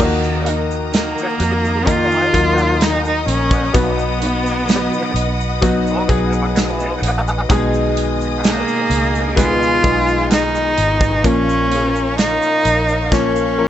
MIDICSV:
0, 0, Header, 1, 7, 480
1, 0, Start_track
1, 0, Time_signature, 4, 2, 24, 8
1, 0, Key_signature, -6, "minor"
1, 0, Tempo, 937500
1, 6999, End_track
2, 0, Start_track
2, 0, Title_t, "String section"
2, 0, Program_c, 0, 48
2, 0, Note_on_c, 0, 75, 75
2, 0, Note_on_c, 0, 82, 78
2, 0, Note_on_c, 0, 87, 93
2, 1, Note_on_c, 0, 70, 77
2, 1899, Note_off_c, 0, 82, 0
2, 1901, Note_off_c, 0, 70, 0
2, 1912, Note_on_c, 0, 78, 72
2, 1913, Note_on_c, 0, 71, 74
2, 3816, Note_off_c, 0, 71, 0
2, 3816, Note_off_c, 0, 78, 0
2, 3819, Note_off_c, 0, 87, 0
2, 3841, Note_on_c, 0, 80, 79
2, 3841, Note_on_c, 0, 87, 93
2, 3842, Note_on_c, 0, 68, 87
2, 4790, Note_off_c, 0, 87, 0
2, 4799, Note_on_c, 0, 85, 83
2, 5739, Note_off_c, 0, 75, 0
2, 5741, Note_off_c, 0, 68, 0
2, 5741, Note_off_c, 0, 80, 0
2, 5752, Note_on_c, 0, 73, 77
2, 5753, Note_on_c, 0, 77, 75
2, 5755, Note_on_c, 0, 70, 82
2, 6999, Note_off_c, 0, 70, 0
2, 6999, Note_off_c, 0, 73, 0
2, 6999, Note_off_c, 0, 77, 0
2, 6999, Note_off_c, 0, 85, 0
2, 6999, End_track
3, 0, Start_track
3, 0, Title_t, "Cello"
3, 0, Program_c, 1, 42
3, 489, Note_on_c, 1, 58, 100
3, 968, Note_on_c, 1, 65, 107
3, 976, Note_off_c, 1, 58, 0
3, 1447, Note_on_c, 1, 63, 98
3, 1455, Note_off_c, 1, 65, 0
3, 1563, Note_off_c, 1, 63, 0
3, 1568, Note_on_c, 1, 63, 89
3, 1675, Note_off_c, 1, 63, 0
3, 1684, Note_on_c, 1, 61, 92
3, 1926, Note_on_c, 1, 59, 94
3, 1933, Note_off_c, 1, 61, 0
3, 2882, Note_off_c, 1, 59, 0
3, 4334, Note_on_c, 1, 58, 102
3, 4786, Note_off_c, 1, 58, 0
3, 4809, Note_on_c, 1, 65, 113
3, 5263, Note_off_c, 1, 65, 0
3, 5287, Note_on_c, 1, 63, 100
3, 5765, Note_on_c, 1, 61, 101
3, 5773, Note_off_c, 1, 63, 0
3, 6242, Note_off_c, 1, 61, 0
3, 6244, Note_on_c, 1, 63, 118
3, 6724, Note_on_c, 1, 61, 90
3, 6731, Note_off_c, 1, 63, 0
3, 6999, Note_off_c, 1, 61, 0
3, 6999, End_track
4, 0, Start_track
4, 0, Title_t, "Grand piano"
4, 0, Program_c, 2, 0
4, 0, Control_c, 2, 64, 127
4, 0, Note_on_c, 2, 51, 73
4, 0, Note_on_c, 2, 58, 77
4, 0, Note_on_c, 2, 63, 74
4, 0, Note_on_c, 2, 70, 90
4, 6, Control_c, 2, 64, 0
4, 24, Note_on_c, 2, 66, 85
4, 87, Control_c, 2, 64, 127
4, 695, Note_off_c, 2, 51, 0
4, 908, Note_off_c, 2, 58, 0
4, 908, Note_off_c, 2, 70, 0
4, 909, Note_off_c, 2, 63, 0
4, 923, Note_off_c, 2, 66, 0
4, 952, Note_on_c, 2, 51, 75
4, 954, Note_on_c, 2, 58, 70
4, 956, Note_on_c, 2, 63, 64
4, 958, Note_on_c, 2, 70, 81
4, 1183, Note_off_c, 2, 51, 0
4, 1184, Note_off_c, 2, 58, 0
4, 1185, Note_off_c, 2, 63, 0
4, 1186, Note_off_c, 2, 70, 0
4, 1193, Note_on_c, 2, 54, 62
4, 1193, Note_on_c, 2, 58, 59
4, 1195, Note_on_c, 2, 70, 72
4, 1196, Note_on_c, 2, 63, 60
4, 1880, Note_off_c, 2, 54, 0
4, 1880, Note_off_c, 2, 58, 0
4, 1881, Note_off_c, 2, 63, 0
4, 1881, Note_off_c, 2, 70, 0
4, 1912, Note_on_c, 2, 59, 68
4, 1913, Note_on_c, 2, 54, 76
4, 1914, Note_on_c, 2, 47, 60
4, 1915, Note_on_c, 2, 63, 62
4, 1916, Note_on_c, 2, 71, 81
4, 1926, Control_c, 2, 64, 0
4, 2020, Control_c, 2, 64, 127
4, 2616, Note_off_c, 2, 47, 0
4, 2827, Note_off_c, 2, 59, 0
4, 2828, Note_off_c, 2, 54, 0
4, 2829, Note_off_c, 2, 63, 0
4, 2829, Note_off_c, 2, 71, 0
4, 2875, Note_on_c, 2, 54, 89
4, 2877, Note_on_c, 2, 59, 83
4, 2877, Note_on_c, 2, 63, 81
4, 2880, Note_on_c, 2, 66, 88
4, 3105, Note_off_c, 2, 54, 0
4, 3106, Note_off_c, 2, 59, 0
4, 3106, Note_off_c, 2, 63, 0
4, 3107, Note_off_c, 2, 66, 0
4, 3114, Note_on_c, 2, 54, 83
4, 3115, Note_on_c, 2, 59, 68
4, 3117, Note_on_c, 2, 63, 72
4, 3117, Note_on_c, 2, 68, 89
4, 3800, Note_off_c, 2, 54, 0
4, 3801, Note_off_c, 2, 59, 0
4, 3802, Note_off_c, 2, 63, 0
4, 3802, Note_off_c, 2, 68, 0
4, 3835, Note_on_c, 2, 56, 93
4, 3837, Note_on_c, 2, 47, 76
4, 3838, Note_on_c, 2, 63, 73
4, 3840, Note_on_c, 2, 68, 95
4, 3844, Control_c, 2, 64, 0
4, 3934, Control_c, 2, 64, 127
4, 4537, Note_off_c, 2, 47, 0
4, 4749, Note_off_c, 2, 56, 0
4, 4750, Note_off_c, 2, 63, 0
4, 4751, Note_off_c, 2, 68, 0
4, 4792, Note_on_c, 2, 56, 79
4, 4794, Note_on_c, 2, 59, 68
4, 4795, Note_on_c, 2, 63, 75
4, 4798, Note_on_c, 2, 71, 81
4, 5023, Note_off_c, 2, 56, 0
4, 5024, Note_off_c, 2, 59, 0
4, 5025, Note_off_c, 2, 63, 0
4, 5026, Note_off_c, 2, 71, 0
4, 5033, Note_on_c, 2, 56, 75
4, 5035, Note_on_c, 2, 59, 63
4, 5036, Note_on_c, 2, 63, 63
4, 5038, Note_on_c, 2, 65, 77
4, 5720, Note_off_c, 2, 56, 0
4, 5721, Note_off_c, 2, 59, 0
4, 5721, Note_off_c, 2, 63, 0
4, 5722, Note_off_c, 2, 65, 0
4, 5754, Note_on_c, 2, 53, 73
4, 5755, Note_on_c, 2, 58, 68
4, 5756, Note_on_c, 2, 46, 65
4, 5758, Note_on_c, 2, 61, 65
4, 5758, Note_on_c, 2, 70, 80
4, 5764, Control_c, 2, 64, 0
4, 5854, Control_c, 2, 64, 127
4, 6457, Note_off_c, 2, 46, 0
4, 6668, Note_off_c, 2, 53, 0
4, 6669, Note_off_c, 2, 58, 0
4, 6670, Note_off_c, 2, 61, 0
4, 6670, Note_off_c, 2, 70, 0
4, 6714, Note_on_c, 2, 53, 78
4, 6715, Note_on_c, 2, 58, 72
4, 6717, Note_on_c, 2, 61, 62
4, 6718, Note_on_c, 2, 73, 78
4, 6944, Note_off_c, 2, 53, 0
4, 6945, Note_off_c, 2, 58, 0
4, 6946, Note_off_c, 2, 61, 0
4, 6946, Note_off_c, 2, 73, 0
4, 6954, Note_on_c, 2, 53, 65
4, 6954, Note_on_c, 2, 58, 61
4, 6955, Note_on_c, 2, 61, 55
4, 6956, Note_on_c, 2, 70, 77
4, 6999, Note_off_c, 2, 53, 0
4, 6999, Note_off_c, 2, 58, 0
4, 6999, Note_off_c, 2, 61, 0
4, 6999, Note_off_c, 2, 70, 0
4, 6999, End_track
5, 0, Start_track
5, 0, Title_t, "Nylon-string guitar"
5, 0, Program_c, 3, 24
5, 0, Note_on_c, 3, 51, 77
5, 0, Note_on_c, 3, 58, 83
5, 1, Note_on_c, 3, 63, 93
5, 3, Note_on_c, 3, 66, 93
5, 223, Note_off_c, 3, 66, 0
5, 229, Note_on_c, 3, 66, 59
5, 232, Note_off_c, 3, 63, 0
5, 236, Note_off_c, 3, 51, 0
5, 237, Note_off_c, 3, 58, 0
5, 238, Note_on_c, 3, 63, 54
5, 244, Note_on_c, 3, 58, 49
5, 471, Note_off_c, 3, 58, 0
5, 471, Note_on_c, 3, 51, 61
5, 474, Note_off_c, 3, 66, 0
5, 475, Note_off_c, 3, 63, 0
5, 477, Note_on_c, 3, 58, 57
5, 481, Note_on_c, 3, 63, 59
5, 486, Note_on_c, 3, 66, 60
5, 946, Note_off_c, 3, 51, 0
5, 948, Note_on_c, 3, 51, 73
5, 951, Note_off_c, 3, 58, 0
5, 957, Note_on_c, 3, 58, 73
5, 962, Note_off_c, 3, 63, 0
5, 964, Note_on_c, 3, 63, 82
5, 1914, Note_on_c, 3, 47, 73
5, 1915, Note_off_c, 3, 51, 0
5, 1917, Note_off_c, 3, 58, 0
5, 1917, Note_on_c, 3, 54, 67
5, 1919, Note_on_c, 3, 59, 82
5, 1920, Note_off_c, 3, 63, 0
5, 1920, Note_off_c, 3, 66, 0
5, 1922, Note_on_c, 3, 63, 73
5, 1922, Note_on_c, 3, 66, 90
5, 2146, Note_off_c, 3, 66, 0
5, 2152, Note_on_c, 3, 66, 47
5, 2154, Note_off_c, 3, 63, 0
5, 2156, Note_off_c, 3, 47, 0
5, 2158, Note_off_c, 3, 54, 0
5, 2159, Note_off_c, 3, 59, 0
5, 2160, Note_on_c, 3, 63, 53
5, 2165, Note_on_c, 3, 59, 44
5, 2393, Note_off_c, 3, 59, 0
5, 2393, Note_on_c, 3, 54, 60
5, 2395, Note_off_c, 3, 66, 0
5, 2396, Note_off_c, 3, 63, 0
5, 2399, Note_on_c, 3, 59, 56
5, 2402, Note_on_c, 3, 63, 67
5, 2407, Note_on_c, 3, 66, 66
5, 2868, Note_off_c, 3, 54, 0
5, 2874, Note_on_c, 3, 54, 90
5, 2878, Note_off_c, 3, 59, 0
5, 2880, Note_on_c, 3, 59, 97
5, 2883, Note_off_c, 3, 63, 0
5, 2883, Note_off_c, 3, 66, 0
5, 2885, Note_on_c, 3, 63, 91
5, 2891, Note_on_c, 3, 66, 87
5, 3836, Note_off_c, 3, 54, 0
5, 3836, Note_on_c, 3, 47, 87
5, 3839, Note_off_c, 3, 59, 0
5, 3840, Note_on_c, 3, 51, 89
5, 3841, Note_off_c, 3, 63, 0
5, 3841, Note_on_c, 3, 56, 84
5, 3843, Note_on_c, 3, 59, 89
5, 3844, Note_off_c, 3, 66, 0
5, 3846, Note_on_c, 3, 68, 94
5, 4309, Note_off_c, 3, 51, 0
5, 4314, Note_off_c, 3, 56, 0
5, 4315, Note_on_c, 3, 51, 62
5, 4317, Note_off_c, 3, 47, 0
5, 4320, Note_on_c, 3, 56, 59
5, 4321, Note_off_c, 3, 59, 0
5, 4322, Note_off_c, 3, 68, 0
5, 4328, Note_on_c, 3, 68, 60
5, 4792, Note_off_c, 3, 51, 0
5, 4793, Note_on_c, 3, 47, 77
5, 4798, Note_off_c, 3, 56, 0
5, 4799, Note_on_c, 3, 51, 73
5, 4803, Note_off_c, 3, 68, 0
5, 4804, Note_on_c, 3, 56, 81
5, 4809, Note_on_c, 3, 59, 79
5, 4814, Note_on_c, 3, 68, 84
5, 5754, Note_off_c, 3, 47, 0
5, 5756, Note_off_c, 3, 51, 0
5, 5756, Note_on_c, 3, 46, 71
5, 5758, Note_off_c, 3, 56, 0
5, 5758, Note_on_c, 3, 53, 71
5, 5760, Note_on_c, 3, 58, 73
5, 5761, Note_off_c, 3, 59, 0
5, 5763, Note_off_c, 3, 68, 0
5, 5764, Note_on_c, 3, 61, 86
5, 5765, Note_on_c, 3, 65, 85
5, 5987, Note_off_c, 3, 65, 0
5, 5993, Note_on_c, 3, 65, 57
5, 5996, Note_off_c, 3, 61, 0
5, 5997, Note_off_c, 3, 46, 0
5, 5998, Note_off_c, 3, 53, 0
5, 5999, Note_off_c, 3, 58, 0
5, 6003, Note_on_c, 3, 61, 51
5, 6008, Note_on_c, 3, 58, 46
5, 6711, Note_on_c, 3, 46, 72
5, 6716, Note_off_c, 3, 65, 0
5, 6716, Note_on_c, 3, 53, 75
5, 6721, Note_off_c, 3, 58, 0
5, 6721, Note_off_c, 3, 61, 0
5, 6723, Note_on_c, 3, 58, 86
5, 6728, Note_on_c, 3, 61, 80
5, 6732, Note_on_c, 3, 65, 81
5, 6999, Note_off_c, 3, 46, 0
5, 6999, Note_off_c, 3, 53, 0
5, 6999, Note_off_c, 3, 58, 0
5, 6999, Note_off_c, 3, 61, 0
5, 6999, Note_off_c, 3, 65, 0
5, 6999, End_track
6, 0, Start_track
6, 0, Title_t, "Fingered electric bass"
6, 0, Program_c, 4, 33
6, 0, Note_on_c, 4, 39, 98
6, 577, Note_off_c, 4, 39, 0
6, 716, Note_on_c, 4, 41, 87
6, 1177, Note_off_c, 4, 41, 0
6, 1198, Note_on_c, 4, 39, 103
6, 1658, Note_off_c, 4, 39, 0
6, 1673, Note_on_c, 4, 34, 94
6, 1899, Note_off_c, 4, 34, 0
6, 1918, Note_on_c, 4, 35, 104
6, 2498, Note_off_c, 4, 35, 0
6, 2633, Note_on_c, 4, 35, 88
6, 3095, Note_off_c, 4, 35, 0
6, 3120, Note_on_c, 4, 35, 90
6, 3579, Note_off_c, 4, 35, 0
6, 3596, Note_on_c, 4, 34, 94
6, 3820, Note_off_c, 4, 34, 0
6, 3840, Note_on_c, 4, 35, 111
6, 4419, Note_off_c, 4, 35, 0
6, 4556, Note_on_c, 4, 37, 80
6, 5017, Note_off_c, 4, 37, 0
6, 5038, Note_on_c, 4, 35, 89
6, 5498, Note_off_c, 4, 35, 0
6, 5520, Note_on_c, 4, 32, 91
6, 5742, Note_off_c, 4, 32, 0
6, 5756, Note_on_c, 4, 34, 108
6, 6337, Note_off_c, 4, 34, 0
6, 6478, Note_on_c, 4, 34, 85
6, 6999, Note_off_c, 4, 34, 0
6, 6999, End_track
7, 0, Start_track
7, 0, Title_t, "Drums"
7, 0, Note_on_c, 9, 82, 63
7, 49, Note_off_c, 9, 82, 0
7, 121, Note_on_c, 9, 82, 48
7, 172, Note_off_c, 9, 82, 0
7, 237, Note_on_c, 9, 42, 77
7, 288, Note_off_c, 9, 42, 0
7, 364, Note_on_c, 9, 82, 47
7, 416, Note_off_c, 9, 82, 0
7, 478, Note_on_c, 9, 82, 69
7, 480, Note_on_c, 9, 42, 86
7, 485, Note_on_c, 9, 38, 100
7, 529, Note_off_c, 9, 82, 0
7, 531, Note_off_c, 9, 42, 0
7, 536, Note_off_c, 9, 38, 0
7, 604, Note_on_c, 9, 82, 48
7, 656, Note_off_c, 9, 82, 0
7, 716, Note_on_c, 9, 42, 82
7, 726, Note_on_c, 9, 82, 52
7, 767, Note_off_c, 9, 42, 0
7, 777, Note_off_c, 9, 82, 0
7, 845, Note_on_c, 9, 82, 45
7, 896, Note_off_c, 9, 82, 0
7, 959, Note_on_c, 9, 36, 88
7, 959, Note_on_c, 9, 42, 79
7, 967, Note_on_c, 9, 82, 71
7, 1010, Note_off_c, 9, 36, 0
7, 1011, Note_off_c, 9, 42, 0
7, 1018, Note_off_c, 9, 82, 0
7, 1082, Note_on_c, 9, 82, 45
7, 1133, Note_off_c, 9, 82, 0
7, 1199, Note_on_c, 9, 36, 84
7, 1201, Note_on_c, 9, 42, 71
7, 1250, Note_off_c, 9, 36, 0
7, 1252, Note_off_c, 9, 42, 0
7, 1320, Note_on_c, 9, 82, 45
7, 1371, Note_off_c, 9, 82, 0
7, 1439, Note_on_c, 9, 42, 87
7, 1443, Note_on_c, 9, 82, 65
7, 1445, Note_on_c, 9, 38, 114
7, 1490, Note_off_c, 9, 42, 0
7, 1494, Note_off_c, 9, 82, 0
7, 1496, Note_off_c, 9, 38, 0
7, 1562, Note_on_c, 9, 82, 42
7, 1613, Note_off_c, 9, 82, 0
7, 1680, Note_on_c, 9, 42, 89
7, 1731, Note_off_c, 9, 42, 0
7, 1797, Note_on_c, 9, 36, 102
7, 1803, Note_on_c, 9, 82, 52
7, 1848, Note_off_c, 9, 36, 0
7, 1854, Note_off_c, 9, 82, 0
7, 1917, Note_on_c, 9, 36, 109
7, 1917, Note_on_c, 9, 42, 86
7, 1920, Note_on_c, 9, 82, 73
7, 1968, Note_off_c, 9, 42, 0
7, 1969, Note_off_c, 9, 36, 0
7, 1971, Note_off_c, 9, 82, 0
7, 2041, Note_on_c, 9, 82, 42
7, 2092, Note_off_c, 9, 82, 0
7, 2160, Note_on_c, 9, 42, 81
7, 2211, Note_off_c, 9, 42, 0
7, 2284, Note_on_c, 9, 82, 52
7, 2335, Note_off_c, 9, 82, 0
7, 2399, Note_on_c, 9, 82, 70
7, 2402, Note_on_c, 9, 42, 83
7, 2406, Note_on_c, 9, 38, 105
7, 2450, Note_off_c, 9, 82, 0
7, 2453, Note_off_c, 9, 42, 0
7, 2457, Note_off_c, 9, 38, 0
7, 2526, Note_on_c, 9, 82, 47
7, 2577, Note_off_c, 9, 82, 0
7, 2642, Note_on_c, 9, 42, 81
7, 2645, Note_on_c, 9, 82, 49
7, 2693, Note_off_c, 9, 42, 0
7, 2696, Note_off_c, 9, 82, 0
7, 2767, Note_on_c, 9, 82, 42
7, 2818, Note_off_c, 9, 82, 0
7, 2879, Note_on_c, 9, 42, 80
7, 2880, Note_on_c, 9, 36, 92
7, 2885, Note_on_c, 9, 82, 64
7, 2930, Note_off_c, 9, 42, 0
7, 2931, Note_off_c, 9, 36, 0
7, 2937, Note_off_c, 9, 82, 0
7, 3004, Note_on_c, 9, 82, 47
7, 3056, Note_off_c, 9, 82, 0
7, 3119, Note_on_c, 9, 36, 88
7, 3120, Note_on_c, 9, 42, 74
7, 3170, Note_off_c, 9, 36, 0
7, 3171, Note_off_c, 9, 42, 0
7, 3239, Note_on_c, 9, 82, 51
7, 3290, Note_off_c, 9, 82, 0
7, 3360, Note_on_c, 9, 42, 77
7, 3361, Note_on_c, 9, 82, 65
7, 3366, Note_on_c, 9, 38, 113
7, 3411, Note_off_c, 9, 42, 0
7, 3412, Note_off_c, 9, 82, 0
7, 3417, Note_off_c, 9, 38, 0
7, 3482, Note_on_c, 9, 82, 40
7, 3533, Note_off_c, 9, 82, 0
7, 3601, Note_on_c, 9, 42, 100
7, 3652, Note_off_c, 9, 42, 0
7, 3725, Note_on_c, 9, 82, 50
7, 3776, Note_off_c, 9, 82, 0
7, 3839, Note_on_c, 9, 36, 120
7, 3840, Note_on_c, 9, 42, 84
7, 3842, Note_on_c, 9, 82, 74
7, 3890, Note_off_c, 9, 36, 0
7, 3891, Note_off_c, 9, 42, 0
7, 3894, Note_off_c, 9, 82, 0
7, 3963, Note_on_c, 9, 82, 50
7, 4014, Note_off_c, 9, 82, 0
7, 4081, Note_on_c, 9, 42, 82
7, 4132, Note_off_c, 9, 42, 0
7, 4205, Note_on_c, 9, 82, 49
7, 4257, Note_off_c, 9, 82, 0
7, 4320, Note_on_c, 9, 82, 73
7, 4323, Note_on_c, 9, 42, 86
7, 4327, Note_on_c, 9, 38, 105
7, 4371, Note_off_c, 9, 82, 0
7, 4374, Note_off_c, 9, 42, 0
7, 4379, Note_off_c, 9, 38, 0
7, 4444, Note_on_c, 9, 82, 50
7, 4496, Note_off_c, 9, 82, 0
7, 4560, Note_on_c, 9, 42, 80
7, 4566, Note_on_c, 9, 82, 48
7, 4611, Note_off_c, 9, 42, 0
7, 4617, Note_off_c, 9, 82, 0
7, 4686, Note_on_c, 9, 82, 42
7, 4737, Note_off_c, 9, 82, 0
7, 4799, Note_on_c, 9, 36, 82
7, 4799, Note_on_c, 9, 42, 81
7, 4808, Note_on_c, 9, 82, 75
7, 4850, Note_off_c, 9, 36, 0
7, 4850, Note_off_c, 9, 42, 0
7, 4859, Note_off_c, 9, 82, 0
7, 4928, Note_on_c, 9, 82, 50
7, 4979, Note_off_c, 9, 82, 0
7, 5038, Note_on_c, 9, 36, 94
7, 5040, Note_on_c, 9, 42, 73
7, 5089, Note_off_c, 9, 36, 0
7, 5091, Note_off_c, 9, 42, 0
7, 5161, Note_on_c, 9, 82, 50
7, 5212, Note_off_c, 9, 82, 0
7, 5278, Note_on_c, 9, 42, 89
7, 5284, Note_on_c, 9, 38, 121
7, 5284, Note_on_c, 9, 82, 67
7, 5329, Note_off_c, 9, 42, 0
7, 5335, Note_off_c, 9, 38, 0
7, 5335, Note_off_c, 9, 82, 0
7, 5402, Note_on_c, 9, 82, 47
7, 5453, Note_off_c, 9, 82, 0
7, 5518, Note_on_c, 9, 42, 89
7, 5569, Note_off_c, 9, 42, 0
7, 5636, Note_on_c, 9, 36, 104
7, 5647, Note_on_c, 9, 82, 54
7, 5687, Note_off_c, 9, 36, 0
7, 5698, Note_off_c, 9, 82, 0
7, 5757, Note_on_c, 9, 36, 112
7, 5757, Note_on_c, 9, 42, 82
7, 5759, Note_on_c, 9, 82, 70
7, 5808, Note_off_c, 9, 36, 0
7, 5808, Note_off_c, 9, 42, 0
7, 5810, Note_off_c, 9, 82, 0
7, 5884, Note_on_c, 9, 82, 50
7, 5935, Note_off_c, 9, 82, 0
7, 5998, Note_on_c, 9, 42, 77
7, 6050, Note_off_c, 9, 42, 0
7, 6121, Note_on_c, 9, 82, 51
7, 6173, Note_off_c, 9, 82, 0
7, 6237, Note_on_c, 9, 42, 83
7, 6239, Note_on_c, 9, 82, 78
7, 6242, Note_on_c, 9, 38, 95
7, 6288, Note_off_c, 9, 42, 0
7, 6290, Note_off_c, 9, 82, 0
7, 6293, Note_off_c, 9, 38, 0
7, 6360, Note_on_c, 9, 82, 50
7, 6411, Note_off_c, 9, 82, 0
7, 6477, Note_on_c, 9, 42, 76
7, 6484, Note_on_c, 9, 82, 49
7, 6528, Note_off_c, 9, 42, 0
7, 6535, Note_off_c, 9, 82, 0
7, 6598, Note_on_c, 9, 82, 45
7, 6649, Note_off_c, 9, 82, 0
7, 6717, Note_on_c, 9, 36, 89
7, 6721, Note_on_c, 9, 82, 72
7, 6723, Note_on_c, 9, 38, 57
7, 6768, Note_off_c, 9, 36, 0
7, 6772, Note_off_c, 9, 82, 0
7, 6774, Note_off_c, 9, 38, 0
7, 6840, Note_on_c, 9, 82, 50
7, 6891, Note_off_c, 9, 82, 0
7, 6999, End_track
0, 0, End_of_file